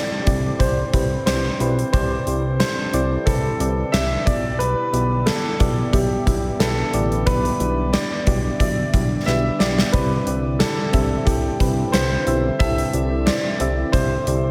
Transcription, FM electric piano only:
Already playing: C3 C4 E4 G4 A4 D5
0.26 C4 E4 G4 D5
0.59 C4 E4 G4 C5
0.93 C4 E4 G4 B4
1.26 C4 E4 G4 D5
1.60 C4 E4 G4 B4
1.93 C3 C4 E4 G4 D5
2.26 C4 E4 G4 C5
2.59 C4 E4 G4 A4
2.93 C4 E4 G4 D5
3.26 C4 E4 G4 B4
3.60 C4 E4 G4 D5
3.93 C4 E4 G4 D5
4.26 B2 B3 E4 G4 D5
4.93 B3 E4 G4 D5
5.26 B3 E4 G4 D5
5.59 B3 E4 G4 D5
5.93 B3 E4 G4 E5
6.26 B3 E4 G4 E5
6.60 B3 E4 G4 B4
6.93 B2 B3 E4 G4 D5
7.26 B3 E4 G4 D5
7.60 B3 E4 G4 D5
7.93 B3 E4 G4 D5
8.27 B3 E4 G4 D5
8.60 B3 E4 G4 E5
8.93 B3 E4 G4 D5
9.26 B3 E4 G4 B4
9.60 B3 E4 G4 D5
9.93 C3 C4 E4 G4 D5
10.26 C4 E4 G4 D5
10.60 C4 E4 G4 D5
10.93 C4 E4 G4 E5
11.26 C4 E4 G4 A4
11.60 C4 E4 G4 B4
11.93 C4 E4 G4 B4
12.27 C4 E4 G4 E5
12.60 C3 C4 E4 G4 A4
12.93 C4 E4 G4 D5
13.26 C4 E4 G4 C5
13.60 C4 E4 G4 E5
13.93 C4 E4 G4 D5
14.26 C4 E4 G4 D5

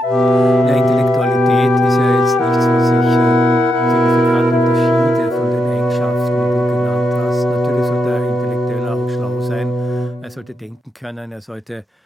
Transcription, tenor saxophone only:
0.04 G4
0.64 G4
1.22 G4
1.79 G4
2.39 E4
3.02 E4
3.72 E4
4.51 E4
5.29 F#4

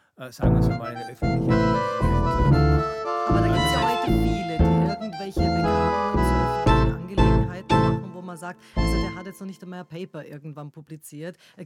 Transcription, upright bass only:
0.43 A1
1.22 E1
1.49 A1
2.01 E1
2.34 B1
2.39 C2
2.46 C#2
2.52 D2
3.30 A1
3.56 D2
4.08 A1
4.59 E2
5.37 E2
5.63 E2
6.14 B1
6.66 A1
7.18 A1
7.70 A1
8.77 A1

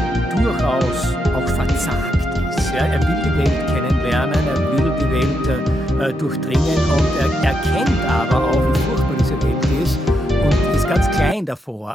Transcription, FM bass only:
0.15 A#1
0.37 A#1
0.59 A#1
0.81 C2
1.03 A#1
1.25 F1
1.47 F1
1.58 F1
1.69 F1
1.91 F1
2.14 F1
2.35 F1
2.58 G#1
2.79 D#2
3.24 D#2
3.35 D#2
3.46 D#2
3.68 D#2
3.90 D#2
4.12 D#2
4.34 D#2
4.56 F2
4.78 C2
5.00 C2
5.11 C2
5.22 C2
5.44 C2
5.67 C2
5.88 C2
6.55 D#2
6.77 D#2
6.88 D#2
6.99 D#2
7.21 D#2
7.43 D#2
7.65 D#2
7.87 F2
8.09 D#2
8.31 C2
8.53 C2
8.64 C2
8.75 C2
8.97 C2
9.20 C2
9.41 C2
9.64 D2
9.85 C2
10.07 G1
10.30 G1
10.41 G1
10.52 G1
10.74 G1
10.96 G1
11.18 G1

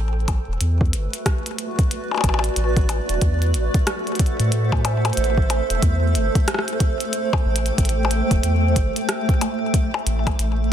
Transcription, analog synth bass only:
Already playing: A1
0.48 E1
0.61 E2
0.93 G1
2.24 A1
2.57 A1
3.09 E1
3.22 E2
3.54 A1
4.40 A2
5.17 A1
5.70 E1
5.82 E2
6.15 G1
7.46 A1
7.78 A1
8.31 E1
8.44 E2
8.76 G1
10.06 A1
10.39 A1

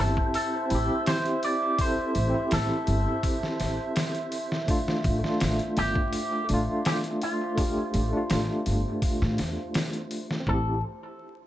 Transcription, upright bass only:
0.00 G1
0.71 A1
2.16 A1
2.52 A1
2.88 G1
3.60 A1
5.05 A1
5.42 A1
5.77 G1
6.50 A1
7.94 A1
8.31 A1
8.67 G1
9.22 A2
9.39 E2
10.47 A1

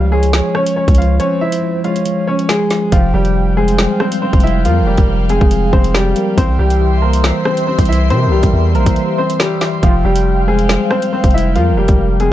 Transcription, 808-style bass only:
Already playing: C#2
0.88 C#2
2.92 F1
3.14 F1
4.33 F1
4.65 F2
4.81 F1
4.98 F1
5.08 F1
5.41 F1
5.73 F1
6.38 C2
6.59 C2
7.79 C2
8.10 C3
8.27 C2
8.43 C2
8.53 E2
8.75 A#1
8.86 C2
9.83 F1
10.05 F1
11.24 F1
11.56 F2
11.72 F1
11.89 F1
11.99 F1

